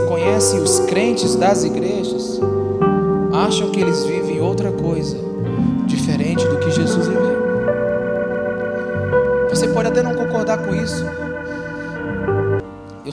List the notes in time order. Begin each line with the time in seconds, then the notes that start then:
Already playing: B4
0.05 G1
0.26 G4
0.65 F#4, muted fingered electric bass stroke
1.22 B1 A3 B3 F#4
2.41 G1 G4
2.80 D#2 F3 G3 D4 G4
3.42 A4
3.81 A#4, muted fingered electric bass stroke
4.38 A#1
4.78 D2
5.17 muted fingered electric bass stroke
5.39 A#1
5.57 D2 F#3 A#3 C4
5.97 D2
6.18 C2
6.34 G1 F#3 F#4 B4
6.75 F#3 A3 B3
6.90 A4
6.97 muted fingered electric bass stroke
7.16 B4
7.55 B1
7.68 D5
8.94 G1
9.12 C#2 B4
9.50 C2 E3 B3 D4
10.13 muted fingered electric bass stroke
10.70 E2
12.10 C2
12.28 G#1 G4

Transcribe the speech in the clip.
conhecem os crentes das igrejas acham que eles vivem outra coisa diferente do que Jesus viveu. Você pode até não concordar com isso. Eu